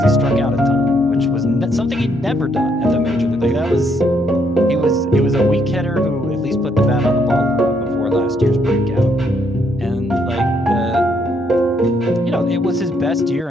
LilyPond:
<<
  \new Staff \with { instrumentName = "Felt piano" } { \time 3/4 \key aes \major \tempo 4 = 107 << { r2. | r4. aes''8 ees''4 | \key f \minor r2. | r2. |
r2. | r2. | r2. | r2. | } \\ { ees''8 des''8 f''2~ | f''2 r4 | bes'8 aes'8 c''8 des''8 c''8 bes'8 | aes'8 c''4 des''4 r8 |
des''8 ees''8 f''8 des''4 bes'8 | aes'8 bes'8 c''4. r8 | f''8 g''8 aes''8 f''4 c''8 | bes'8 c''8 des''4. r8 | } >> }
  \new Staff \with { instrumentName = "Felt piano" } { \clef bass \time 3/4 \key aes \major des,8 bes,8 des8 des'8 des8 bes,8 | ees,8 c8 ees8 c'8 ees,8 bes,8 | \key f \minor f,8 c8 f8 c'8 aes8 c'8 | des,8 aes,8 des8 aes8 ees8 aes8 |
des,8 bes,8 des8 f'8 des'8 f'8 | c,8 aes,8 c,8 g,8 c8 g8 | f,8 c8 aes8 f'8 c'8 f'8 | bes,8 f8 des'8 f'8 des'8 f'8 | }
>>